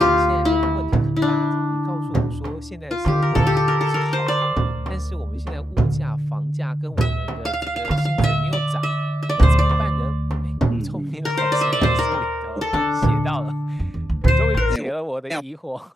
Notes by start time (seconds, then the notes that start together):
Already playing: D2 D4 G4
0.00 F4, darbuka tek, frame drum
0.45 E4
0.63 darbuka tek, frame drum
0.92 D3, darbuka dum, frame drum
1.16 E4
1.22 D4
1.54 darbuka ka
2.14 D2, darbuka dum, frame drum
2.44 darbuka tek, frame drum
2.60 darbuka ka
2.75 darbuka ka
2.90 F4, darbuka ka
3.05 D3 G4, darbuka tek, frame drum
3.22 A#4
3.35 D3 A4, darbuka dum, frame drum
3.47 G4
3.51 darbuka ka
3.57 A4
3.66 A#4, darbuka ka
3.81 A4
3.94 A#4, darbuka tek
4.11 C5, darbuka ka
4.26 D5, darbuka tek
4.42 darbuka ka
4.57 D2, frame drum, darbuka dum
4.86 darbuka tek, frame drum
5.47 darbuka tek, frame drum
5.77 D3, darbuka dum, frame drum
6.08 darbuka ka
6.38 darbuka ka
6.97 D2 E5, darbuka dum, frame drum
7.28 darbuka tek, frame drum
7.45 F5
7.53 F5
7.62 F5
7.67 F5
7.76 F5
7.85 F5, frame drum
7.89 D3 F5, darbuka tek
7.98 F5
8.05 F5
8.18 D3, frame drum, darbuka dum
8.24 E5
8.50 D5, darbuka ka
8.80 E5, darbuka ka
9.23 E5
9.29 D5
9.39 D2 C5, frame drum, darbuka dum
9.59 D5
9.70 darbuka tek, frame drum
10.31 darbuka tek, frame drum
10.61 D3, frame drum, darbuka dum
10.92 darbuka ka
11.22 A#4, darbuka ka
11.37 C5
11.52 D5
11.61 E5
11.73 D5
11.81 D2 C5, frame drum, darbuka dum
11.99 A#4
12.12 darbuka tek, frame drum
12.44 darbuka ka
12.58 A4, darbuka ka
12.73 D3 D4, darbuka tek, frame drum
12.89 darbuka ka
13.02 D3, frame drum, darbuka dum
13.35 darbuka ka
13.80 F2, darbuka ka
13.94 E2, darbuka ka
14.10 D2
14.24 D2 C5, darbuka dum, frame drum
14.28 C5
14.54 A1 A#4, darbuka tek